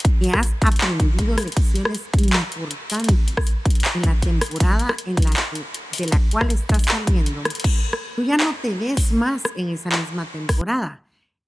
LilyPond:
\new DrumStaff \with { instrumentName = "Drums" } \drummode { \time 4/4 \tempo 4 = 158 <hh bd>8 hh16 <bd ss>16 hh8 <hh bd>32 hh32 hh32 hh32 <hc hh>8 <hh bd>8 <hh bd>8 <hho ss>32 hh32 hh32 hh32 | <hh bd cymr>8 hh16 ss16 hh8 <hh bd>32 hh32 hh32 hh32 <hc hh>8 hh8 hh8 hho32 hh32 hh32 hh32 | <hh bd cymr>8 hh16 <bd ss>16 hh8 <hh bd>32 hh32 hh32 hh32 <hc hh>8 <hh bd>8 <hh bd>8 <hho ss>32 hh32 hh32 hh32 | <hh bd cymr>8 hh16 ss16 hh8 <hh bd>32 hh32 hh32 hh32 <hc hh>8 hh8 hh8 hho32 hh32 hh32 hh32 |
<hh bd cymr>8 hh16 <bd ss>16 hh8 <hh bd>32 hh32 hh32 hh32 <hc hh>8 <hh bd>8 hh8 <hh ss>32 hh32 hh32 hh32 | <cymc bd>8. ss16 r4 hc4 r8 <hho bd>8 | r8. ss16 r4 hc4 r8 <hho bd ss>8 | }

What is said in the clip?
que has aprendido lecciones importantes en la temporada en la que de la cual estás saliendo, tú ya no te ves más en esa misma temporada.